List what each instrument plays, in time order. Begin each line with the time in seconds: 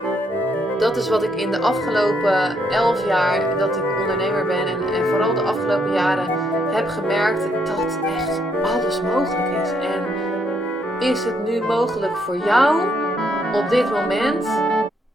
0.03 bassoon C3, french horn G3, clarinet E4, oboe A4, flute D5
0.29 bassoon C2, french horn G2, oboe E4, clarinet G4, flute E5
0.42 french horn C3
0.54 french horn E3, flute D5
0.66 french horn G3, flute C5
0.79 french horn E3, flute B4
0.93 french horn C3
1.05 bassoon G2, french horn G2, clarinet E4, flute A4
1.18 french horn C3
1.30 french horn E3, flute A4
1.43 french horn G3, flute B4
1.54 french horn E3, flute C5
1.69 french horn C3
1.81 bassoon D2, french horn F2, clarinet D4, oboe F4, flute B4
1.94 french horn B2
2.06 french horn D3
2.19 french horn F3
2.32 french horn D3
2.44 french horn B2
2.56 bassoon E2, french horn G2, oboe E4, clarinet A4, flute C5
2.69 french horn C3
2.82 french horn E3
2.94 french horn G3
3.06 french horn E3, flute D5
3.19 french horn C3
3.30 bassoon G2, french horn G2, oboe D4, clarinet G4, flute E5
3.44 french horn B2
3.56 french horn D3, flute D5
3.68 french horn G3, flute C5
3.80 french horn D3, flute B4
3.93 french horn B2
4.05 bassoon D2, french horn G2, flute A4
4.18 french horn B2
4.31 french horn D3, flute G#4
4.43 french horn G3, flute A4
4.55 french horn D3, flute B4
4.68 french horn B2
4.80 french horn F#2, bassoon A2, oboe C4, clarinet F#4, flute A4
4.92 french horn A2
5.04 french horn C3, clarinet E4
5.16 french horn F#3
5.28 french horn C3, clarinet F#4
5.41 french horn A2
5.53 french horn G2, bassoon B2, clarinet D4, oboe D4
5.65 french horn B2
5.78 french horn D3
5.90 french horn G3
6.02 french horn D3
6.15 french horn B2
6.26 bassoon G2, french horn E3, oboe D4, clarinet E4, flute F#5
6.51 bassoon G2, french horn E3, oboe D4, flute E5
6.66 flute D5
6.76 bassoon G2, french horn E3, oboe D4, flute C#5
7.02 bassoon A2, french horn E3, oboe C#4, clarinet F#4, flute B4
7.26 bassoon A2, french horn E3, oboe C#4, flute A4
7.40 flute C#5
7.51 bassoon A2, french horn E3, oboe C#4, flute E5
7.76 bassoon G2, french horn E3, oboe C#4, clarinet E4, flute A5
8.02 bassoon G2, french horn E3, oboe C#4, flute G5
8.15 flute F#5
8.27 bassoon G2, french horn E3, oboe C#4, flute E5
8.52 bassoon F#2, french horn F#3, oboe D4, clarinet F#4, flute D5
8.78 bassoon F#2, french horn F#3, oboe D4
9.02 bassoon F#2, french horn F#3, oboe D4, flute E5
9.27 bassoon B2, french horn F#3, clarinet D4, oboe D4, flute F#5
9.54 flute E5
9.66 oboe C#4, flute D5
9.79 flute C#5
10.05 bassoon E2, french horn G3, oboe B3, clarinet E4, flute B4
10.31 flute D5
10.44 oboe C#4, flute C#5
10.57 flute B4
10.83 bassoon A2, french horn F#3, oboe D4, clarinet F#4, flute A4
11.62 bassoon A2, french horn E3, oboe C5
11.88 oboe B4
12.01 oboe A4
12.14 oboe G4
12.39 bassoon D3, french horn A3, clarinet D4, oboe F#4, flute A5
12.52 french horn F#3, clarinet F#4, flute F#5
12.65 french horn A3, oboe D4, clarinet D4, flute A5
12.78 french horn F#3, clarinet F#4, flute F#5
12.91 french horn A3, clarinet D4, flute A5
13.04 french horn F#3, clarinet F#4, flute F#5
13.17 bassoon C#3, french horn E3, clarinet A3, oboe E4, flute C#5
13.29 french horn G3, clarinet C#4, flute E5
13.42 french horn E3, clarinet A3, oboe F#4, flute C#5
13.55 french horn G3, clarinet C#4, flute E5
13.67 french horn E3, clarinet A3, oboe G4, flute C#5
13.79 french horn G3, clarinet C#4, flute E5
13.92 bassoon D3, french horn A3, clarinet A3, oboe F#4, flute F#5
14.05 french horn F#3, clarinet D4, flute D5
14.18 french horn A3, clarinet A3, oboe G4, flute F#5
14.31 french horn F#3, clarinet D4, flute D5
14.44 french horn A3, clarinet A3, oboe A4, flute F#5
14.57 french horn F#3, clarinet D4, flute D5
14.69 french horn A3, clarinet A3, oboe A4, flute F#5
14.82 french horn F#3, clarinet D4, flute D5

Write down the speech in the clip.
dat is wat ik in de afgelopen elf jaar dat ik ondernemer ben en, en vooral de afgelopen jaren heb gemerkt dat echt alles mogelijk is. En is het nu mogelijk voor jou op dit moment?